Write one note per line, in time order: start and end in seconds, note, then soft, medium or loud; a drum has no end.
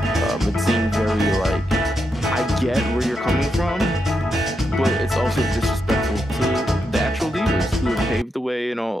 0.00 0.11 F#1 medium
0.00 0.14 A3 medium
0.00 0.15 C#4 medium
0.00 0.14 E4 medium
0.00 0.15 G#4 medium
0.00 snare soft
0.00 high conga medium
0.04 0.14 A3 soft
0.15 0.27 E1 medium
0.15 0.31 E3 medium
0.15 0.28 E3 medium
0.15 0.32 A3 medium
0.15 0.32 C#4 medium
0.15 open hi-hat medium
0.15 low conga medium
0.15 shekere medium
0.29 muted fingered electric bass stroke soft
0.29 closed hi-hat soft
0.29 high conga medium
0.29 shekere medium
0.40 0.53 B1 medium
0.40 0.48 D#3 medium
0.40 kick medium
0.40 closed hi-hat medium
0.40 high conga soft
0.40 low conga medium
0.40 shekere medium
0.54 0.77 F#2 medium
0.54 0.61 E3 medium
0.54 0.69 A3 medium
0.54 0.70 E4 medium
0.54 0.70 G#4 loud
0.67 0.80 C#3 medium
0.67 0.83 E3 medium
0.67 0.83 A3 medium
0.67 0.84 C#4 medium
0.67 snare medium
0.67 closed hi-hat soft
0.67 shekere medium
0.80 1.37 F#1 medium
0.92 1.13 A3 medium
0.92 1.14 E4 medium
0.92 1.14 G#4 loud
0.92 closed hi-hat medium
0.92 high conga medium
0.92 shekere medium
1.07 snare soft
1.07 shekere soft
1.19 1.33 D#3 medium
1.19 1.35 E3 medium
1.19 1.36 A3 medium
1.19 1.36 C#4 medium
1.19 open hi-hat medium
1.19 high conga medium
1.19 low conga medium
1.19 shekere soft
1.33 kick medium
1.33 shekere medium
1.44 1.81 F#1 medium
1.44 1.59 E3 medium
1.44 1.56 A3 medium
1.44 1.56 E4 medium
1.44 1.56 G#4 medium
1.44 kick medium
1.44 closed hi-hat medium
1.44 high conga soft
1.44 shekere medium
1.71 1.84 C#3 medium
1.71 1.87 E3 medium
1.71 1.92 A3 medium
1.71 1.88 A3 medium
1.71 1.88 C#4 medium
1.71 1.92 E4 medium
1.71 1.93 B4 medium
1.71 kick medium
1.71 snare medium
1.71 closed hi-hat medium
1.71 high conga loud
1.71 shekere soft
1.84 2.23 C#2 medium
1.84 closed hi-hat medium
1.84 shekere soft
1.96 2.11 D#3 medium
1.96 closed hi-hat medium
1.96 high conga soft
1.96 shekere medium
2.12 snare soft
2.12 high conga medium
2.22 2.36 F#1 medium
2.22 2.37 E3 medium
2.22 2.40 E3 medium
2.22 2.60 A3 medium
2.22 2.40 A3 medium
2.22 2.40 C#4 medium
2.22 2.60 E4 medium
2.22 2.61 G#4 medium
2.22 closed hi-hat medium
2.22 low conga medium
2.22 shekere medium
2.36 closed hi-hat soft
2.36 high conga medium
2.36 shekere medium
2.48 2.62 F#2 medium
2.48 2.57 D#3 medium
2.48 kick medium
2.48 closed hi-hat medium
2.48 high conga soft
2.48 shekere medium
2.62 2.74 B1 medium
2.62 2.70 E3 medium
2.74 2.98 C#2 medium
2.74 2.89 C#3 medium
2.74 2.92 E3 medium
2.74 2.92 A3 medium
2.74 2.93 C#4 medium
2.74 snare medium
2.74 closed hi-hat medium
2.74 shekere medium
3.01 snare soft
3.01 closed hi-hat medium
3.01 high conga medium
3.01 shekere medium
3.15 3.36 A3 medium
3.15 3.36 E4 medium
3.15 3.37 F#4 medium
3.15 shekere soft
3.27 3.40 F#2 medium
3.27 3.42 D#3 medium
3.27 3.44 E3 medium
3.27 3.44 A3 medium
3.27 3.45 C#4 medium
3.27 kick medium
3.27 closed hi-hat soft
3.27 high conga medium
3.27 low conga medium
3.27 shekere soft
3.42 kick medium
3.42 snare soft
3.42 closed hi-hat soft
3.42 shekere medium
3.53 3.66 F#1 medium
3.53 3.67 E3 medium
3.53 kick medium
3.53 closed hi-hat medium
3.53 high conga soft
3.53 low conga medium
3.53 shekere medium
3.67 3.82 A3 medium
3.67 3.83 E4 medium
3.67 3.83 B4 medium
3.80 3.94 C#3 medium
3.80 3.94 E3 medium
3.80 3.94 A3 medium
3.80 3.93 C#4 medium
3.80 muted fingered electric bass stroke soft
3.80 kick medium
3.80 snare medium
3.80 closed hi-hat soft
3.80 high conga medium
3.80 shekere soft
3.93 4.28 F#1 medium
3.93 4.09 C#4 soft
3.93 shekere soft
4.05 4.20 D#3 medium
4.05 4.32 A3 medium
4.05 4.32 E4 medium
4.05 4.33 G#4 medium
4.05 closed hi-hat medium
4.05 high conga soft
4.05 shekere medium
4.21 high conga medium
4.31 4.44 E1 medium
4.31 4.49 E3 medium
4.31 4.46 E3 medium
4.31 4.49 A3 medium
4.31 4.50 C#4 medium
4.31 open hi-hat medium
4.31 low conga medium
4.31 shekere medium
4.46 muted fingered electric bass stroke soft
4.46 closed hi-hat soft
4.46 high conga medium
4.46 shekere medium
4.59 4.70 B1 medium
4.59 4.67 D#3 medium
4.59 kick medium
4.59 closed hi-hat medium
4.59 high conga soft
4.59 low conga medium
4.59 shekere medium
4.71 4.95 F#2 medium
4.71 4.79 E3 medium
4.71 4.87 A3 medium
4.71 4.87 E4 medium
4.71 4.88 F#4 loud
4.84 4.98 C#3 medium
4.84 5.01 E3 medium
4.84 5.01 A3 medium
4.84 5.02 C#4 medium
4.84 snare medium
4.84 closed hi-hat soft
4.84 shekere medium
4.98 5.55 F#1 medium
5.10 5.31 A3 medium
5.10 5.32 E4 medium
5.10 5.32 A4 loud
5.10 closed hi-hat medium
5.10 high conga medium
5.10 shekere medium
5.25 snare soft
5.25 high conga medium
5.25 shekere soft
5.36 5.50 D#3 medium
5.36 5.53 E3 medium
5.36 5.54 A3 medium
5.36 5.54 C#4 medium
5.36 open hi-hat medium
5.36 high conga medium
5.36 low conga medium
5.36 shekere soft
5.51 kick medium
5.51 shekere medium
5.62 5.99 F#1 medium
5.62 5.76 E3 medium
5.62 5.74 A3 medium
5.62 5.74 E4 medium
5.62 5.74 G#4 medium
5.62 kick medium
5.62 closed hi-hat medium
5.62 high conga soft
5.62 low conga medium
5.62 shekere medium
5.88 6.03 C#3 medium
5.88 6.05 E3 medium
5.88 6.05 A3 medium
5.88 6.10 A3 medium
5.88 6.06 C#4 medium
5.88 6.10 E4 medium
5.88 6.11 F#4 medium
5.88 kick medium
5.88 snare medium
5.88 closed hi-hat soft
5.88 high conga loud
5.88 shekere soft
6.03 6.41 C#2 medium
6.03 snare soft
6.03 closed hi-hat medium
6.03 shekere soft
6.15 6.29 C#3 medium
6.15 closed hi-hat medium
6.15 high conga soft
6.15 shekere medium
6.30 6.41 A3 soft
6.30 6.42 C#4 medium
6.30 snare soft
6.30 high conga medium
6.41 6.54 F#1 medium
6.41 6.55 E3 medium
6.41 6.58 E3 medium
6.41 6.78 A3 medium
6.41 6.58 A3 medium
6.41 6.59 C#4 medium
6.41 6.78 E4 medium
6.41 6.79 G#4 medium
6.41 closed hi-hat medium
6.41 low conga medium
6.41 shekere medium
6.55 closed hi-hat soft
6.55 shekere medium
6.67 6.80 F#2 medium
6.67 6.75 D#3 medium
6.67 kick medium
6.67 closed hi-hat medium
6.67 high conga medium
6.67 shekere medium
6.82 6.92 B1 medium
6.82 muted clean electric guitar stroke medium
6.82 high conga medium
6.93 7.18 C#2 medium
6.93 7.07 C#3 medium
6.93 7.10 E3 medium
6.93 7.11 A3 medium
6.93 7.11 C#4 medium
6.93 snare medium
6.93 closed hi-hat medium
6.93 high conga medium
6.93 shekere medium
7.20 closed hi-hat medium
7.20 low conga medium
7.20 shekere medium
7.33 7.54 A3 medium
7.33 7.54 E4 medium
7.33 7.55 G#4 loud
7.33 low conga medium
7.33 shekere soft
7.46 7.59 F#2 medium
7.46 7.60 D#3 medium
7.46 7.63 E3 medium
7.46 7.63 A3 medium
7.46 7.63 C#4 medium
7.46 kick medium
7.46 closed hi-hat soft
7.46 low conga medium
7.46 shekere soft
7.60 kick medium
7.60 closed hi-hat medium
7.60 low conga medium
7.60 shekere medium
7.72 7.85 F#1 medium
7.72 7.86 E3 medium
7.72 kick loud
7.72 closed hi-hat medium
7.72 high conga soft
7.72 low conga medium
7.72 shekere medium
7.86 8.00 A3 medium
7.86 8.01 E4 medium
7.86 8.01 B4 medium
7.86 snare soft
7.97 8.13 C#3 medium
7.97 8.15 E3 medium
7.97 8.15 A3 medium
7.97 8.15 C#4 medium
7.97 muted fingered electric bass stroke soft
7.97 kick medium
7.97 snare medium
7.97 closed hi-hat medium
7.97 high conga medium
7.97 shekere soft
8.12 8.22 F#1 medium
8.12 snare soft
8.12 shekere soft